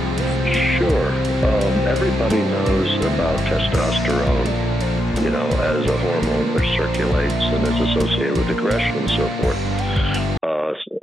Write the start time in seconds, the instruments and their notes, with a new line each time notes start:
Already playing: fingered electric bass C2, distorted electric guitar F2 C3 F3, overdriven electric guitar F2 F3 G#3 C4 F4, twelve-string acoustic guitar F3 G#3 C4, ambient pad G#3 F4 G5, soft synth lead G#4
0.16 distorted electric guitar F2 C3, overdriven electric guitar F3 G#3 C4, twelve-string acoustic guitar G4, soft synth lead C5, ride
0.20 overdriven electric guitar F4
0.52 distorted electric guitar C3 F3, overdriven electric guitar G#3 C4 F4, twelve-string acoustic guitar C4, snare, ride
0.86 fingered electric bass C2, overdriven electric guitar C3 E3 G3 C4 E4, twelve-string acoustic guitar E3, ambient pad E4 C5 A5, soft synth lead C5, kick, ride
1.24 twelve-string acoustic guitar E3, distorted electric guitar G3 C4, ride
1.43 kick
1.59 distorted electric guitar C3 G3 C4, twelve-string acoustic guitar C4, soft synth lead C5, ride
1.95 overdriven electric guitar G3 C4 E4, twelve-string acoustic guitar A3, ride
2.30 fingered electric bass G2, overdriven electric guitar E3 G3 C4 E4, twelve-string acoustic guitar E3, soft synth lead C5, snare, ride
2.66 fingered electric bass G2, overdriven electric guitar C3 G3 C4 E4, twelve-string acoustic guitar A3, kick, ride
3.01 fingered electric bass D2, distorted electric guitar C3, overdriven electric guitar E3 G3 C4 E4, twelve-string acoustic guitar G4, soft synth lead E5, ride
3.19 fingered electric bass E1
3.37 fingered electric bass G1, overdriven electric guitar G3 C4 E4, twelve-string acoustic guitar C4, ride
3.55 fingered electric bass A1
3.72 fingered electric bass A#1, overdriven electric guitar A#2 D3 F3 A#3 D4, twelve-string acoustic guitar F3, ambient pad D5 A5 C6, soft synth lead E5, kick, crash, ride
3.90 distorted electric guitar F3 A#3
4.09 twelve-string acoustic guitar C4, soft synth lead F5, ride
4.25 overdriven electric guitar F3 A#3 D4, kick
4.43 overdriven electric guitar A#2 D3 F3 A#3 D4, twelve-string acoustic guitar A4, soft synth lead D5, ride
4.78 distorted electric guitar A#2, overdriven electric guitar D3 F3 A#3 D4, twelve-string acoustic guitar D4, soft synth lead C5, ride
4.97 distorted electric guitar F3 A#3, muted overdriven electric guitar stroke
5.14 fingered electric bass A#1, twelve-string acoustic guitar F3, soft synth lead C5, snare, ride
5.33 distorted electric guitar F3 A#3
5.50 fingered electric bass A#1, distorted electric guitar A#2, overdriven electric guitar D3 F3 A#3 D4, twelve-string acoustic guitar C4, kick, ride
5.67 distorted electric guitar F3 A#3, muted overdriven electric guitar stroke
5.85 fingered electric bass A#1, overdriven electric guitar A#2 D3 F3 A#3 D4, soft synth lead A4, twelve-string acoustic guitar A4, ride
6.03 overdriven electric guitar F3 A#3 D4
6.20 fingered electric bass A#1, distorted electric guitar A#2, overdriven electric guitar D3 F3 A#3 D4, twelve-string acoustic guitar D4, soft synth lead A#4, ride
6.39 overdriven electric guitar F3 A#3 D4, soft synth lead C5
6.57 fingered electric bass A#1, overdriven electric guitar A#2 D3 F3 A#3 D4, twelve-string acoustic guitar F3, kick, ride
6.76 distorted electric guitar F3 A#3
6.94 twelve-string acoustic guitar C4, ride
7.11 overdriven electric guitar F3 A#3 D4, soft synth lead E5, kick
7.28 overdriven electric guitar A#2 D3 F3 A#3 D4, ride
7.63 distorted electric guitar A#2, overdriven electric guitar D3 F3 A#3 D4, twelve-string acoustic guitar D4, ride
7.81 distorted electric guitar F3 A#3, soft synth lead D5, muted overdriven electric guitar stroke
8.00 fingered electric bass A#1, twelve-string acoustic guitar F3, soft synth lead A#4, snare, ride
8.18 distorted electric guitar F3 A#3
8.35 fingered electric bass A#1, distorted electric guitar A#2, overdriven electric guitar D3 F3 A#3 D4, twelve-string acoustic guitar C4, kick, ride
8.53 distorted electric guitar F3 A#3, muted overdriven electric guitar stroke
8.70 fingered electric bass A#1, overdriven electric guitar A#2 D3 F3 A#3 D4, twelve-string acoustic guitar A4, soft synth lead F5, ride
8.88 overdriven electric guitar F3 A#3 D4
9.06 fingered electric bass A1, distorted electric guitar A#2, overdriven electric guitar D3 F3 A#3 D4, twelve-string acoustic guitar D4, snare, ride
9.23 overdriven electric guitar F3 A#3 D4
9.42 fingered electric bass G1, overdriven electric guitar G2 D3 F3 B3 D4, twelve-string acoustic guitar F3, ambient pad F4 G4 B5, soft synth lead F5, kick, crash
9.46 distorted electric guitar G3
9.61 distorted electric guitar D3 G3
9.79 twelve-string acoustic guitar B3, soft synth lead G5, ride
9.95 distorted electric guitar D3 G3, overdriven electric guitar F3 B3 D4, kick
10.12 overdriven electric guitar G2 D3 F3 B3 D4, distorted electric guitar G3, twelve-string acoustic guitar G4, soft synth lead E5, ride